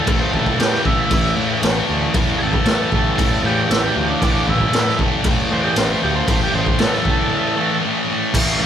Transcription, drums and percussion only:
0.07 kick, crash
0.33 kick
0.46 kick
0.60 snare, crash
0.74 snare
0.85 kick
1.11 kick, crash
1.63 snare, crash
2.14 kick, crash
2.53 kick
2.66 snare, crash
2.92 kick
3.18 kick, crash
3.71 snare, crash
4.22 kick, crash
4.48 kick
4.60 kick
4.73 snare, crash
4.88 snare
4.99 kick
5.24 kick, crash
5.76 snare, crash
6.28 kick, crash
6.66 kick
6.79 snare, crash
6.93 snare
7.05 kick
8.34 kick, crash

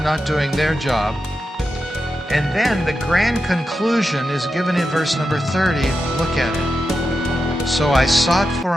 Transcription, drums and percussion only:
0.18 ride
0.53 snare, ride
0.89 ride
1.24 ride
1.60 kick, crash
1.95 ride
2.30 ride
2.65 snare, ride
3.01 ride
3.36 ride
4.78 snare
4.95 snare
5.13 high tom
5.31 mid tom
5.48 mid tom
5.66 floor tom
5.83 kick, crash
6.19 ride
6.54 ride
6.90 snare, ride
7.25 ride
7.60 ride
7.95 kick, ride
8.31 ride

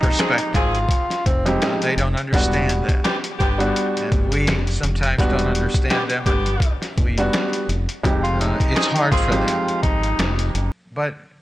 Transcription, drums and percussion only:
0.03 kick, closed hi-hat
0.19 snare, closed hi-hat
0.38 closed hi-hat
0.54 kick, closed hi-hat
0.75 closed hi-hat
0.89 kick, closed hi-hat
1.10 snare, closed hi-hat
1.26 kick, closed hi-hat
1.46 closed hi-hat
1.62 snare, closed hi-hat
1.82 closed hi-hat
1.98 closed hi-hat
2.17 closed hi-hat
2.33 kick, closed hi-hat
2.53 closed hi-hat
2.69 closed hi-hat
2.89 kick, closed hi-hat
3.04 snare, closed hi-hat
3.24 closed hi-hat
3.40 kick, closed hi-hat
3.60 closed hi-hat
3.76 closed hi-hat
3.97 closed hi-hat
4.12 kick, closed hi-hat
4.32 closed hi-hat
4.47 snare, closed hi-hat
4.67 closed hi-hat
4.83 closed hi-hat
5.03 closed hi-hat
5.19 kick, closed hi-hat
5.39 closed hi-hat
5.55 closed hi-hat
5.74 kick, closed hi-hat
5.90 snare, closed hi-hat
6.10 closed hi-hat
6.26 kick, closed hi-hat
6.46 closed hi-hat
6.60 kick, closed hi-hat
6.82 snare, closed hi-hat
6.98 kick, closed hi-hat
7.18 closed hi-hat
7.33 snare, closed hi-hat
7.53 closed hi-hat
7.69 closed hi-hat
7.89 closed hi-hat
8.04 kick, closed hi-hat
8.25 closed hi-hat
8.41 closed hi-hat
8.60 kick, closed hi-hat
8.76 snare, closed hi-hat
8.96 closed hi-hat
9.12 kick, closed hi-hat
9.32 closed hi-hat
9.48 closed hi-hat
9.68 closed hi-hat
9.83 kick, closed hi-hat
10.03 closed hi-hat
10.19 snare, closed hi-hat
10.39 closed hi-hat
10.55 closed hi-hat

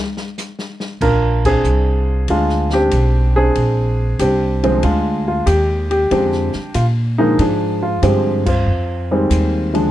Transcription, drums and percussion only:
0.17 snare
0.38 snare, hi-hat pedal
0.59 snare
0.80 snare
1.01 kick, crash
1.45 kick, crash
1.64 hi-hat pedal
2.28 kick, ride
2.49 snare
2.70 snare
2.91 kick, hi-hat pedal, ride
3.55 kick, ride
4.19 kick, hi-hat pedal, ride
4.63 ride
4.83 kick, ride
5.47 kick, hi-hat pedal, ride
5.91 ride
6.11 kick, ride
6.32 snare
6.53 snare
6.74 kick, hi-hat pedal, ride
7.39 kick, ride
8.03 kick, hi-hat pedal, ride
8.46 kick, crash
9.30 kick, hi-hat pedal, ride
9.75 ride

